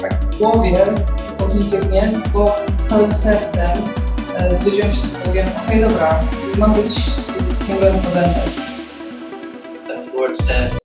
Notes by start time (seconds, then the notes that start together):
Already playing: riser
0.00 C#4, closed hi-hat
0.11 D2 D3 A3 E4 A4 C#5 E5, kick, snare, closed hi-hat
0.21 D4, closed hi-hat
0.32 E4, open hi-hat
0.43 D4 C#5 E5, closed hi-hat
0.54 A3, kick, snare, closed hi-hat
0.64 D4, closed hi-hat
0.75 E4 C#5 E5, open hi-hat
0.86 D4, closed hi-hat
0.96 A3, kick, snare, closed hi-hat
1.07 D4 C#5 E5, closed hi-hat
1.18 E4, open hi-hat
1.29 D4, closed hi-hat
1.39 A3 C#5 E5, kick, snare, closed hi-hat
1.50 D4, closed hi-hat
1.61 E4, open hi-hat
1.71 D4 E5 G5, closed hi-hat
1.82 E2 E3 B3 G4 B4, kick, snare, closed hi-hat
1.93 E4, closed hi-hat
2.04 G4, open hi-hat
2.14 E4 D5 F#5, open hi-hat
2.25 B3, kick, snare, closed hi-hat
2.36 E4, closed hi-hat
2.46 G4 E5, open hi-hat
2.57 E4, closed hi-hat
2.68 B3, kick, snare, closed hi-hat
2.79 E4 C#5, closed hi-hat
2.89 G4, open hi-hat
3.00 E4, closed hi-hat
3.11 B3, kick, snare, closed hi-hat
3.21 E4 G4 B4, closed hi-hat
3.32 G4, open hi-hat
3.43 E4, closed hi-hat
3.54 B2 F#3 B3 C#4 D4 B4 D5, kick, snare, closed hi-hat, shaker
3.64 C#4, closed hi-hat, shaker
3.75 F#4, snare, open hi-hat, shaker
3.86 C#4 B4 D5, closed hi-hat, shaker
3.96 B3, kick, snare, closed hi-hat, high conga, shaker
4.07 C#4, closed hi-hat, shaker
4.18 D4 B4 D5, snare, open hi-hat, shaker
4.29 C#4, closed hi-hat, shaker
4.39 B3, kick, snare, closed hi-hat, shaker
4.50 C#4 B4 D5, closed hi-hat, shaker
4.61 F#4, snare, open hi-hat, high conga, shaker
4.71 C#4, closed hi-hat, shaker
4.82 B3 B4 D5, kick, snare, closed hi-hat, shaker
4.93 C#4, closed hi-hat, high conga, shaker
5.04 D4, snare, open hi-hat, shaker
5.14 C#4 A#4 F#5, closed hi-hat, shaker
5.25 F#2 A#3 C#5, kick, snare, closed hi-hat, shaker
5.36 C#4, closed hi-hat, shaker
5.46 A#4, snare, open hi-hat, shaker
5.57 C#4 C#5 E5, open hi-hat, shaker
5.68 A#3, kick, snare, closed hi-hat, high conga, shaker
5.79 C#4, closed hi-hat, shaker
5.89 F#4 A#4 C#5, snare, open hi-hat, shaker
6.00 C#4, closed hi-hat, shaker
6.11 A#3, kick, snare, closed hi-hat, shaker
6.21 C#4 A#4 C#5, closed hi-hat, high conga, shaker
6.32 A#4, snare, open hi-hat, shaker
6.43 C#4, closed hi-hat, shaker
6.54 A#3, kick, snare, closed hi-hat, shaker
6.64 C#4 A#4 C#5, closed hi-hat, shaker
6.75 F#4, snare, open hi-hat, shaker
6.86 C#4, closed hi-hat, high conga, shaker
6.96 D2 D3 A3 E4 A4 C#5 E5, kick, snare, closed hi-hat, shaker
7.07 D4, snare, closed hi-hat, shaker
7.18 A4, snare, open hi-hat, shaker
7.29 D4 C#5 E5, snare, closed hi-hat, shaker
7.39 A3, kick, snare, closed hi-hat, high conga, shaker
7.50 D4, snare, closed hi-hat, shaker
7.61 E4 C#5 E5, snare, open hi-hat, shaker
7.71 D4, snare, closed hi-hat, shaker
7.82 A3, kick, snare, closed hi-hat, shaker
7.93 D4 C#5 E5, snare, closed hi-hat, shaker
8.04 A4, snare, open hi-hat, high conga, shaker
8.14 D4, snare, closed hi-hat, shaker
8.25 A3 C#5 E5, kick, snare, closed hi-hat, shaker
8.36 D4, snare, closed hi-hat, high conga, shaker
8.46 E4, snare, open hi-hat, shaker
8.57 D4 E5 G5, snare, closed hi-hat, shaker
8.68 B3
8.79 E4
8.89 B4
9.00 E4
9.11 B3
9.21 E4
9.32 G4
9.43 E4
9.54 B3
9.64 E4
9.75 B4
9.86 E4
9.96 B3
10.07 E4
10.18 G4
10.29 E4
10.39 D3 B3 C#4 B4 D5, kick, closed hi-hat, crash, impact, shaker
10.50 B1 C#4, closed hi-hat, shaker
10.61 F#1 D4, open hi-hat, shaker
10.71 B1 F#4 B4 D5, closed hi-hat, shaker